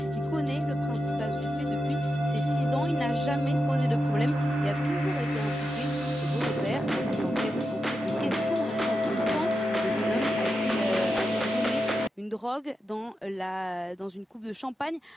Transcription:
Already playing: D3 D4 G4 A4 C5 F5
0.12 shaker
0.23 shaker
0.47 shaker
0.60 shaker
0.70 shaker
0.94 shaker
1.08 shaker
1.18 shaker
1.42 shaker
1.55 shaker
1.66 shaker
1.89 shaker
2.03 shaker
2.13 shaker
2.37 shaker
2.50 shaker
2.60 riser, shaker
2.85 shaker
2.98 shaker
3.08 shaker
3.32 shaker
3.46 shaker
3.56 shaker
3.80 shaker
3.93 shaker
4.04 shaker
4.28 shaker
4.41 shaker
4.51 shaker
4.75 shaker
4.89 shaker
4.99 shaker
5.23 shaker
5.36 shaker
5.47 shaker
5.70 shaker
5.84 shaker
5.94 shaker
6.18 shaker
6.31 shaker
6.41 A1 A3 A4 C5 E5, snare, riser
6.65 A1, open hi-hat
6.87 G4 E5, snare
7.02 C2
7.13 open hi-hat
7.26 A1
7.37 snare
7.60 open hi-hat
7.84 snare
8.08 C2, open hi-hat
8.32 snare
8.56 open hi-hat
8.69 open hi-hat
8.79 snare
9.03 A#1, open hi-hat
9.27 snare
9.51 open hi-hat
9.75 snare
9.88 A1
9.99 open hi-hat
10.22 A1, snare
10.46 A1, snare, open hi-hat
10.70 snare
10.83 C2
10.94 snare, open hi-hat
11.07 A1
11.18 snare
11.41 snare, open hi-hat
11.65 snare
11.89 C2, snare, open hi-hat

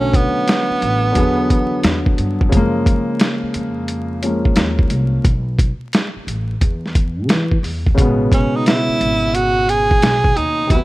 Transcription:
Already playing: B1 D3 F#3 A3 C#4
0.14 B3, kick, closed hi-hat
0.48 snare, closed hi-hat
0.70 muted upright bass stroke
0.82 A1, closed hi-hat
1.11 D3 F#3, closed hi-hat
1.16 E2 B3 G#4, kick
1.50 kick, closed hi-hat
1.84 E2, snare, closed hi-hat
2.06 kick
2.18 G2, closed hi-hat
2.41 kick
2.49 F#2 C#3 F3, kick, closed hi-hat
2.54 G#3 A#3
2.86 kick, closed hi-hat
3.20 snare, closed hi-hat
3.43 muted upright bass stroke
3.54 F2, closed hi-hat
3.88 closed hi-hat
4.22 F3 G#3 A#3 C#4, closed hi-hat
4.45 kick
4.56 D#2, snare, closed hi-hat
4.79 kick
4.90 C2, closed hi-hat
5.24 B1, kick, closed hi-hat
5.59 kick, closed hi-hat
5.93 snare, closed hi-hat
6.16 muted upright bass stroke
6.27 A1, closed hi-hat
6.61 E2, kick, closed hi-hat
6.86 snare
6.95 kick, closed hi-hat
7.28 E3, snare, closed hi-hat
7.52 kick
7.63 E2, open hi-hat
7.86 kick
7.95 A1 B2 C#3, kick, closed hi-hat
7.99 G#3 B3
8.32 C#4, kick, closed hi-hat
8.56 D#4
8.66 E4, snare, closed hi-hat
8.89 muted upright bass stroke
9.00 G#1, closed hi-hat
9.35 F#4, closed hi-hat
9.69 G#4, closed hi-hat
9.91 kick
10.02 B1, snare, closed hi-hat
10.24 kick
10.37 D#2 D#4, closed hi-hat
10.67 D2 C3 E3 E4, kick, closed hi-hat
10.72 B3 F#4

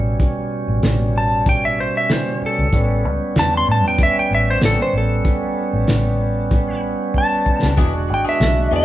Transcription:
Already playing: A1 B2 G3 C#4
0.20 kick, closed hi-hat
0.68 A1
0.83 A1, snare, closed hi-hat
1.18 A5
1.46 G5, kick, closed hi-hat
1.65 E5
1.80 C5
1.97 E5
2.09 C5, snare, closed hi-hat
2.42 muted fingered electric bass stroke
2.46 A4
2.59 C#2
2.73 A1 G3 B3 C#4, kick, closed hi-hat
3.05 C#2
3.36 E2 A5, snare, closed hi-hat
3.57 C6
3.68 A2 A5
3.84 E2 G5
3.98 kick, closed hi-hat
4.03 E5
4.19 G5
4.31 A1 E5
4.50 C5
4.61 A1, snare, closed hi-hat
4.65 A4
4.82 C5
4.93 A1
4.98 A4
5.25 kick, closed hi-hat
5.73 A1
5.88 A1, snare, closed hi-hat
6.51 kick, closed hi-hat
7.14 A5, kick
7.46 muted fingered electric bass stroke, kick
7.63 C#2, snare
7.77 E1 E3 G#3 B3 D4 F#4 G#4, kick, closed hi-hat
7.94 muted clean electric guitar stroke
8.08 G#1, muted clean electric guitar stroke
8.14 G5
8.25 B3 D4 G#4
8.29 E5
8.40 B1, muted clean electric guitar stroke, snare, closed hi-hat
8.71 E2 E3 B3 D4 G#4
8.76 E5

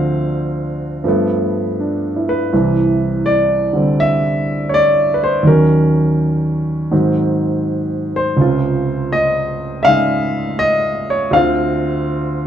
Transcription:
Already playing: D2 D3 F3 C4 F5
1.04 G2 F3 A3
1.08 B3
1.80 D4
2.16 E4
2.29 B4
2.53 C2 C3 E3
3.26 D5
3.73 D3 G3 C4
4.00 E5
4.69 C#5
4.74 D5
5.14 B4
5.24 C5
5.43 D#2 D#3 F#3
5.47 C#4 A#4
6.91 G#2 D#3 F#3 C4
8.16 C5
8.37 C#2 C3 C#3
8.42 F4
9.13 D#5
9.83 C#3 G#3 E5 F5
9.87 D#4
10.59 D#5
11.10 C#5
11.31 D2 D3 C4 F5
11.36 F4

